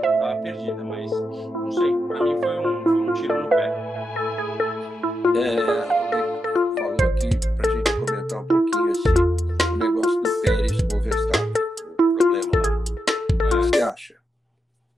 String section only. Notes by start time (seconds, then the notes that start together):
0.03 A2 A3 C4 E4
1.77 A2 A3 F4
3.51 E4 G#5
5.25 D4 F4